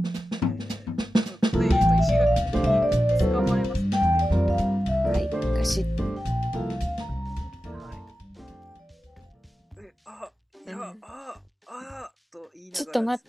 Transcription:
0.04 snare
0.14 snare, hi-hat pedal
0.31 snare
0.42 floor tom
0.59 snare
0.69 snare, hi-hat pedal
0.87 floor tom
0.98 snare
1.15 snare
1.25 snare, hi-hat pedal
1.43 snare
1.53 upright bass C2, grand piano F3 A#3 E4 A4, ride
1.70 vibraphone G5, kick, ride
1.81 upright bass A1, hi-hat pedal
1.98 vibraphone E5, ride
2.08 upright bass A#1, vibraphone D5, ride
2.27 vibraphone F5
2.36 upright bass D2, hi-hat pedal, ride
2.46 upright bass C2, snare
2.53 upright bass A#1, grand piano A3 D4 G4 C5, snare, ride
2.63 upright bass C2, vibraphone E5, ride
2.81 vibraphone D5, muted upright bass stroke
2.91 upright bass A#1, hi-hat pedal, ride
3.09 vibraphone C5, ride
3.19 upright bass D2, grand piano F#3 B3 E4 A4, ride
3.37 grand piano G3 C4 F4 A#4
3.46 upright bass C2, hi-hat pedal, ride
3.63 muted upright bass stroke, ride
3.74 upright bass G2, ride
3.92 vibraphone G5, snare, ride
4.02 upright bass E2, hi-hat pedal
4.19 vibraphone D5, ride
4.30 upright bass F2, grand piano G3 C4 F4 A#4, snare
4.48 vibraphone F5, kick
4.58 upright bass G2, hi-hat pedal, ride
4.86 upright bass C2, vibraphone E5, ride
5.04 grand piano F3 A#3 E4 A4, vibraphone D5
5.14 upright bass D2, hi-hat pedal, ride
5.31 grand piano A3 D4 G4 C5, vibraphone C5, ride
5.42 upright bass A#1, ride
5.52 snare
5.61 snare
5.69 upright bass A1, hi-hat pedal, ride
5.97 upright bass G1, grand piano A3 D4 G4 C5, ride
6.15 vibraphone G5, muted upright bass stroke
6.25 upright bass A#1, hi-hat pedal, ride
6.42 ride
6.53 upright bass C2, grand piano F3 A#3 E4 A4, vibraphone F5, ride
6.70 snare, ride
6.80 upright bass D2, vibraphone F5, hi-hat pedal, ride
6.97 vibraphone A#5, snare, ride
7.09 upright bass C2
7.36 upright bass D2, hi-hat pedal, ride
7.53 muted upright bass stroke, ride
7.64 upright bass E2, grand piano A#3 E4 A4 D5, ride
7.73 upright bass C2, vibraphone C6
7.82 upright bass A#1, vibraphone A#5
7.91 upright bass F#2, vibraphone A5, hi-hat pedal, ride
8.01 vibraphone A#5
8.09 muted upright bass stroke, ride
8.20 upright bass G2, ride
8.29 upright bass F2
8.37 upright bass C2, grand piano A3 D4 G4 C5, vibraphone G5
8.48 upright bass F2, hi-hat pedal, ride
8.75 upright bass E2, ride
8.79 vibraphone D5
8.91 vibraphone B4
8.96 vibraphone C5
9.03 upright bass D2, vibraphone G5, hi-hat pedal, ride
9.12 upright bass C2
9.20 upright bass A#1, snare, ride
9.25 vibraphone F5
9.30 upright bass C2, grand piano E3 A#3 A4
9.35 grand piano D5
9.59 upright bass E2, hi-hat pedal, ride
9.76 grand piano G3 C4 F4 A#4, ride
9.87 upright bass D2, ride
9.96 snare
10.06 snare
10.15 upright bass A#1, hi-hat pedal, ride
10.32 ride

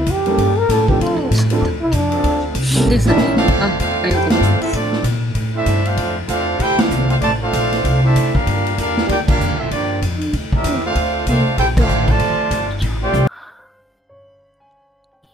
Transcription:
Already playing: trombone E4
0.06 upright bass F2, kick, hi-hat pedal, ride
0.11 trombone G4
0.26 grand piano G3 A#3 C#4 E4 A4, ride
0.38 upright bass G2, trombone section G3 A#3 C#4 A4, kick, ride
0.58 trombone A#4
0.69 upright bass A2, trombone section G3 A#3 C#4 A4, trombone A4, kick, snare, hi-hat pedal, ride
0.88 grand piano F3 C4 D4 E4 A4, trombone G4, kick
1.00 upright bass D2, trombone F4, kick, ride
1.31 upright bass A2, kick, hi-hat pedal, ride
1.50 grand piano F3 C4 D4 E4 A4, ride
1.62 upright bass E2, kick
1.73 upright bass D2
1.81 upright bass C2, trombone E4
1.92 upright bass F2, trombone D4, kick, hi-hat pedal, ride
2.12 trombone section F3 C4 D4 A4, ride
2.24 upright bass D2, kick, ride
2.55 upright bass C2, kick, hi-hat pedal, ride
2.74 grand piano G3 A#3 C#4 E4 A4, ride
2.86 upright bass A1
3.05 trombone section G3 C#4 E4, trumpet section C#4 G4 A#4 E5, trombone D4, snare
3.17 upright bass A#1, trombone C#4, snare, hi-hat pedal
3.35 trombone section F3 A3 C4 D4 F4 A4, trumpet section D4 A4 C5 F5, snare
3.48 upright bass D2, kick, crash
3.78 upright bass E2, trombone section A3 C4 F4, trumpet section D4 A4 C5 F5, kick, hi-hat pedal, ride
4.10 upright bass F2, trumpet section E4 A4 C5 G5, trombone section G4, kick, ride
4.27 trombone section A3 C4 F4, trumpet section D4 A4 C5 F5, snare, ride
4.41 upright bass G2, hi-hat pedal
4.60 trumpet section C4 F4 A4 E5, trombone section E4, muted upright bass stroke, ride
4.71 upright bass A2, trombone section F3 A3 D4, trumpet section C4 F4 A4 D5, kick, ride
4.93 snare
5.03 upright bass A#2, kick, hi-hat pedal, ride
5.35 upright bass A2, kick, ride
5.53 trombone section A3 C4 E4, trumpet section D4 A4 C5 E5
5.66 upright bass G2, kick, hi-hat pedal, ride
5.83 trombone section A3 C4 F4, trumpet section D4 A4 C5 F5, ride
5.97 upright bass F2, kick, ride
6.28 upright bass E2, trombone section A3 C4 F4, trumpet section D4 A4 C5 F5, kick, hi-hat pedal, ride
6.58 upright bass D2, trumpet section E4 A4 C5 G5, trombone section G4, kick, ride
6.79 trombone section A3 C4 F4, trumpet section D4 A4 C5 F5, snare, ride
6.90 upright bass C2, hi-hat pedal
7.09 trombone section A3 C4 F4, trumpet section D4 A4 C5 F5, ride
7.21 upright bass A1, trombone section C3 F3 A3, trumpet section F4 C5 D5 A5, kick, ride
7.41 trombone section A3 C4 F4, trumpet section D4 A4 C5 F5
7.53 upright bass A#1, kick, hi-hat pedal, ride
7.72 snare, ride
7.84 upright bass C2, kick, ride
8.03 trombone section A3 C4 E4, trumpet section D4 A4 C5 E5
8.15 upright bass D2, kick, hi-hat pedal, ride
8.34 trombone section A#3 D4 F4, trumpet section D4 G4 A#4 F5, kick
8.47 upright bass G2, kick, ride
8.66 ride
8.76 upright bass E2, trombone section A#3 D4 F4, trumpet section D4 G4 A#4 F5, kick, hi-hat pedal, ride
8.97 snare
9.07 upright bass D2, trombone section A#3 D4 G4, trumpet section F4 A#4 D5 G5, kick, ride
9.27 trombone section A#3 D4 F4, trumpet section D4 G4 A#4 F5, kick, crash
9.40 upright bass F2, hi-hat pedal
9.51 upright bass D2
9.58 upright bass A#1, trumpet section C4 F4 A4 E5, trombone section E4
9.71 upright bass G2, trombone section F3 A#3 D4, trumpet section A#3 F4 G4 D5, kick, ride
10.02 upright bass F2, kick, hi-hat pedal, ride
10.21 ride
10.33 upright bass D2, kick, ride
10.52 trombone section F3 A#3 E4, trumpet section D4 G4 A#4 E5, kick
10.64 upright bass E2, kick, hi-hat pedal, ride
10.84 trombone section A3 C4 F4, trumpet section D4 A4 C5 F5
10.95 upright bass D2, kick, ride
11.26 upright bass C2, trombone section A3 C4 F4, trumpet section D4 A4 C5 F5, kick, hi-hat pedal, ride
11.47 muted upright bass stroke
11.57 upright bass A#1, trumpet section E4 A4 C5 G5, trombone section G4, kick, ride
11.77 trombone section A3 C4 F4, trumpet section D4 A4 C5 F5, kick, crash
11.89 upright bass A1, hi-hat pedal
12.08 trombone section C3 F3 A3, trumpet section F4 C5 D5 A5, kick, ride
12.19 upright bass F1, kick, ride
12.39 muted upright bass stroke
12.51 upright bass G1, kick, hi-hat pedal, ride
12.82 upright bass A1, kick, ride
13.02 trombone section A3 C4 G4, trumpet section F4 C5 D5 G5
13.13 upright bass C2, hi-hat pedal, high tom

